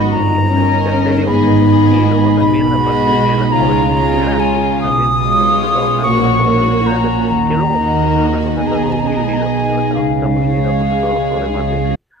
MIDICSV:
0, 0, Header, 1, 8, 480
1, 0, Start_track
1, 0, Tempo, 758534
1, 75, Time_signature, 6, 3, 24, 8
1, 1994, Tempo, 807537
1, 2474, Tempo, 887574
1, 2954, Tempo, 817439
1, 4394, Tempo, 854701
1, 5354, Tempo, 934579
1, 6870, End_track
2, 0, Start_track
2, 0, Title_t, "Flute"
2, 0, Program_c, 0, 73
2, 0, Note_on_c, 0, 83, 66
2, 68, Note_off_c, 0, 83, 0
2, 71, Note_on_c, 0, 82, 79
2, 632, Note_off_c, 0, 82, 0
2, 805, Note_on_c, 0, 83, 73
2, 1495, Note_off_c, 0, 83, 0
2, 1523, Note_on_c, 0, 83, 89
2, 2214, Note_on_c, 0, 82, 77
2, 2223, Note_off_c, 0, 83, 0
2, 2712, Note_on_c, 0, 80, 66
2, 2720, Note_off_c, 0, 82, 0
2, 2933, Note_off_c, 0, 80, 0
2, 2936, Note_on_c, 0, 87, 85
2, 3655, Note_on_c, 0, 85, 66
2, 3664, Note_off_c, 0, 87, 0
2, 4140, Note_on_c, 0, 82, 62
2, 4149, Note_off_c, 0, 85, 0
2, 4388, Note_off_c, 0, 82, 0
2, 4391, Note_on_c, 0, 82, 67
2, 4934, Note_off_c, 0, 82, 0
2, 5105, Note_on_c, 0, 80, 48
2, 5167, Note_on_c, 0, 82, 50
2, 5175, Note_off_c, 0, 80, 0
2, 5209, Note_on_c, 0, 80, 43
2, 5218, Note_off_c, 0, 82, 0
2, 5257, Note_on_c, 0, 82, 47
2, 5265, Note_off_c, 0, 80, 0
2, 5307, Note_on_c, 0, 80, 48
2, 5315, Note_off_c, 0, 82, 0
2, 5346, Note_on_c, 0, 82, 46
2, 5355, Note_off_c, 0, 80, 0
2, 5388, Note_on_c, 0, 80, 48
2, 5395, Note_off_c, 0, 82, 0
2, 5436, Note_on_c, 0, 82, 51
2, 5444, Note_off_c, 0, 80, 0
2, 5474, Note_on_c, 0, 80, 45
2, 5481, Note_off_c, 0, 82, 0
2, 5522, Note_on_c, 0, 82, 45
2, 5530, Note_off_c, 0, 80, 0
2, 5566, Note_on_c, 0, 80, 55
2, 5573, Note_off_c, 0, 82, 0
2, 5833, Note_off_c, 0, 80, 0
2, 5836, Note_on_c, 0, 77, 51
2, 6870, Note_off_c, 0, 77, 0
2, 6870, End_track
3, 0, Start_track
3, 0, Title_t, "Violin section"
3, 0, Program_c, 1, 48
3, 0, Note_on_c, 1, 75, 46
3, 69, Note_off_c, 1, 75, 0
3, 316, Note_on_c, 1, 75, 41
3, 793, Note_off_c, 1, 75, 0
3, 800, Note_on_c, 1, 75, 44
3, 1036, Note_off_c, 1, 75, 0
3, 1044, Note_on_c, 1, 75, 46
3, 1510, Note_off_c, 1, 75, 0
3, 1751, Note_on_c, 1, 75, 49
3, 2214, Note_off_c, 1, 75, 0
3, 2220, Note_on_c, 1, 73, 46
3, 2464, Note_off_c, 1, 73, 0
3, 2471, Note_on_c, 1, 73, 48
3, 2943, Note_off_c, 1, 73, 0
3, 3194, Note_on_c, 1, 73, 46
3, 3650, Note_off_c, 1, 73, 0
3, 3657, Note_on_c, 1, 73, 43
3, 3890, Note_off_c, 1, 73, 0
3, 3897, Note_on_c, 1, 73, 44
3, 4377, Note_off_c, 1, 73, 0
3, 4620, Note_on_c, 1, 75, 46
3, 5089, Note_off_c, 1, 75, 0
3, 5105, Note_on_c, 1, 75, 35
3, 5338, Note_off_c, 1, 75, 0
3, 5345, Note_on_c, 1, 75, 39
3, 5825, Note_off_c, 1, 75, 0
3, 6078, Note_on_c, 1, 73, 38
3, 6779, Note_off_c, 1, 73, 0
3, 6792, Note_on_c, 1, 73, 34
3, 6870, Note_off_c, 1, 73, 0
3, 6870, End_track
4, 0, Start_track
4, 0, Title_t, "Violin section"
4, 0, Program_c, 2, 48
4, 0, Note_on_c, 2, 66, 39
4, 70, Note_off_c, 2, 66, 0
4, 326, Note_on_c, 2, 70, 42
4, 800, Note_off_c, 2, 70, 0
4, 807, Note_on_c, 2, 68, 43
4, 1036, Note_off_c, 2, 68, 0
4, 1044, Note_on_c, 2, 68, 44
4, 1509, Note_off_c, 2, 68, 0
4, 1749, Note_on_c, 2, 66, 40
4, 2213, Note_off_c, 2, 66, 0
4, 2216, Note_on_c, 2, 65, 42
4, 2458, Note_off_c, 2, 65, 0
4, 2465, Note_on_c, 2, 65, 45
4, 2940, Note_off_c, 2, 65, 0
4, 3197, Note_on_c, 2, 65, 39
4, 3658, Note_off_c, 2, 65, 0
4, 3664, Note_on_c, 2, 66, 44
4, 3901, Note_off_c, 2, 66, 0
4, 3915, Note_on_c, 2, 66, 44
4, 4387, Note_off_c, 2, 66, 0
4, 4629, Note_on_c, 2, 66, 36
4, 5094, Note_off_c, 2, 66, 0
4, 5122, Note_on_c, 2, 68, 38
4, 5357, Note_off_c, 2, 68, 0
4, 5370, Note_on_c, 2, 68, 38
4, 5837, Note_off_c, 2, 68, 0
4, 6092, Note_on_c, 2, 68, 31
4, 6786, Note_off_c, 2, 68, 0
4, 6809, Note_on_c, 2, 68, 33
4, 6870, Note_off_c, 2, 68, 0
4, 6870, End_track
5, 0, Start_track
5, 0, Title_t, "Harp"
5, 0, Program_c, 3, 46
5, 0, Note_on_c, 3, 44, 41
5, 0, Note_on_c, 3, 59, 40
5, 0, Note_on_c, 3, 63, 32
5, 0, Note_on_c, 3, 66, 41
5, 78, Note_on_c, 3, 43, 52
5, 98, Note_off_c, 3, 59, 0
5, 99, Note_off_c, 3, 44, 0
5, 99, Note_off_c, 3, 66, 0
5, 318, Note_on_c, 3, 61, 40
5, 562, Note_off_c, 3, 63, 0
5, 569, Note_on_c, 3, 63, 38
5, 569, Note_on_c, 3, 70, 39
5, 803, Note_on_c, 3, 44, 52
5, 825, Note_off_c, 3, 61, 0
5, 827, Note_off_c, 3, 43, 0
5, 829, Note_off_c, 3, 70, 0
5, 1039, Note_on_c, 3, 59, 38
5, 1275, Note_off_c, 3, 63, 0
5, 1280, Note_on_c, 3, 63, 36
5, 1287, Note_on_c, 3, 68, 38
5, 1523, Note_on_c, 3, 47, 54
5, 1538, Note_off_c, 3, 44, 0
5, 1749, Note_on_c, 3, 56, 41
5, 1983, Note_off_c, 3, 63, 0
5, 1989, Note_on_c, 3, 63, 35
5, 1992, Note_on_c, 3, 66, 42
5, 2219, Note_on_c, 3, 49, 59
5, 2240, Note_off_c, 3, 59, 0
5, 2243, Note_off_c, 3, 63, 0
5, 2243, Note_off_c, 3, 66, 0
5, 2245, Note_off_c, 3, 47, 0
5, 2470, Note_on_c, 3, 61, 40
5, 2706, Note_off_c, 3, 61, 0
5, 2711, Note_on_c, 3, 61, 38
5, 2716, Note_on_c, 3, 65, 38
5, 2947, Note_on_c, 3, 47, 55
5, 2971, Note_off_c, 3, 49, 0
5, 3184, Note_off_c, 3, 56, 0
5, 3191, Note_on_c, 3, 56, 37
5, 3420, Note_off_c, 3, 61, 0
5, 3423, Note_off_c, 3, 65, 0
5, 3427, Note_on_c, 3, 61, 37
5, 3430, Note_on_c, 3, 65, 39
5, 3593, Note_off_c, 3, 68, 0
5, 3663, Note_on_c, 3, 46, 45
5, 3683, Note_off_c, 3, 47, 0
5, 3683, Note_off_c, 3, 56, 0
5, 3686, Note_off_c, 3, 65, 0
5, 3905, Note_on_c, 3, 58, 37
5, 4144, Note_off_c, 3, 61, 0
5, 4152, Note_on_c, 3, 61, 31
5, 4154, Note_on_c, 3, 66, 36
5, 4396, Note_on_c, 3, 51, 49
5, 4409, Note_off_c, 3, 46, 0
5, 4413, Note_off_c, 3, 61, 0
5, 4634, Note_on_c, 3, 63, 38
5, 4869, Note_off_c, 3, 63, 0
5, 4870, Note_off_c, 3, 66, 0
5, 4874, Note_on_c, 3, 63, 31
5, 4878, Note_on_c, 3, 66, 37
5, 5111, Note_on_c, 3, 47, 42
5, 5122, Note_off_c, 3, 58, 0
5, 5125, Note_off_c, 3, 51, 0
5, 5129, Note_off_c, 3, 66, 0
5, 5357, Note_on_c, 3, 59, 33
5, 5589, Note_off_c, 3, 63, 0
5, 5595, Note_on_c, 3, 63, 27
5, 5599, Note_on_c, 3, 68, 28
5, 5842, Note_on_c, 3, 49, 42
5, 5859, Note_off_c, 3, 63, 0
5, 5860, Note_off_c, 3, 59, 0
5, 5861, Note_off_c, 3, 47, 0
5, 6080, Note_off_c, 3, 68, 0
5, 6086, Note_on_c, 3, 68, 34
5, 6319, Note_on_c, 3, 61, 29
5, 6556, Note_off_c, 3, 68, 0
5, 6562, Note_on_c, 3, 68, 33
5, 6800, Note_off_c, 3, 61, 0
5, 6806, Note_on_c, 3, 61, 27
5, 6870, Note_off_c, 3, 49, 0
5, 6870, Note_off_c, 3, 61, 0
5, 6870, Note_off_c, 3, 68, 0
5, 6870, End_track
6, 0, Start_track
6, 0, Title_t, "Viola section"
6, 0, Program_c, 4, 48
6, 306, Note_on_c, 4, 61, 53
6, 790, Note_off_c, 4, 61, 0
6, 804, Note_on_c, 4, 59, 43
6, 1033, Note_off_c, 4, 59, 0
6, 1040, Note_on_c, 4, 59, 45
6, 1508, Note_off_c, 4, 59, 0
6, 1753, Note_on_c, 4, 56, 50
6, 2211, Note_off_c, 4, 56, 0
6, 2219, Note_on_c, 4, 56, 45
6, 2450, Note_off_c, 4, 56, 0
6, 2457, Note_on_c, 4, 56, 44
6, 2937, Note_off_c, 4, 56, 0
6, 3194, Note_on_c, 4, 56, 49
6, 3656, Note_off_c, 4, 56, 0
6, 3668, Note_on_c, 4, 58, 44
6, 3890, Note_off_c, 4, 58, 0
6, 3897, Note_on_c, 4, 58, 46
6, 4377, Note_off_c, 4, 58, 0
6, 4615, Note_on_c, 4, 58, 45
6, 5087, Note_off_c, 4, 58, 0
6, 5089, Note_on_c, 4, 59, 37
6, 5341, Note_off_c, 4, 59, 0
6, 5347, Note_on_c, 4, 59, 34
6, 5825, Note_off_c, 4, 59, 0
6, 6077, Note_on_c, 4, 56, 40
6, 6778, Note_off_c, 4, 56, 0
6, 6799, Note_on_c, 4, 56, 30
6, 6870, Note_off_c, 4, 56, 0
6, 6870, End_track
7, 0, Start_track
7, 0, Title_t, "Cello section"
7, 0, Program_c, 5, 48
7, 68, Note_on_c, 5, 43, 50
7, 716, Note_off_c, 5, 43, 0
7, 801, Note_on_c, 5, 44, 56
7, 1436, Note_off_c, 5, 44, 0
7, 1522, Note_on_c, 5, 47, 59
7, 2143, Note_off_c, 5, 47, 0
7, 2221, Note_on_c, 5, 49, 59
7, 2869, Note_off_c, 5, 49, 0
7, 2957, Note_on_c, 5, 47, 58
7, 3585, Note_off_c, 5, 47, 0
7, 3667, Note_on_c, 5, 46, 56
7, 4306, Note_off_c, 5, 46, 0
7, 4385, Note_on_c, 5, 51, 57
7, 5015, Note_off_c, 5, 51, 0
7, 5099, Note_on_c, 5, 47, 45
7, 5749, Note_off_c, 5, 47, 0
7, 5836, Note_on_c, 5, 49, 40
7, 6469, Note_off_c, 5, 49, 0
7, 6556, Note_on_c, 5, 49, 45
7, 6870, Note_off_c, 5, 49, 0
7, 6870, End_track
8, 0, Start_track
8, 0, Title_t, "Double bass section"
8, 0, Program_c, 6, 48
8, 75, Note_on_c, 6, 31, 57
8, 720, Note_off_c, 6, 31, 0
8, 809, Note_on_c, 6, 32, 56
8, 1440, Note_off_c, 6, 32, 0
8, 1520, Note_on_c, 6, 35, 58
8, 2142, Note_off_c, 6, 35, 0
8, 2225, Note_on_c, 6, 37, 55
8, 2871, Note_off_c, 6, 37, 0
8, 2947, Note_on_c, 6, 35, 59
8, 3579, Note_off_c, 6, 35, 0
8, 3668, Note_on_c, 6, 34, 53
8, 4306, Note_off_c, 6, 34, 0
8, 4395, Note_on_c, 6, 39, 61
8, 5020, Note_off_c, 6, 39, 0
8, 5100, Note_on_c, 6, 35, 46
8, 5750, Note_off_c, 6, 35, 0
8, 5836, Note_on_c, 6, 37, 46
8, 6470, Note_off_c, 6, 37, 0
8, 6555, Note_on_c, 6, 37, 44
8, 6870, Note_off_c, 6, 37, 0
8, 6870, End_track
0, 0, End_of_file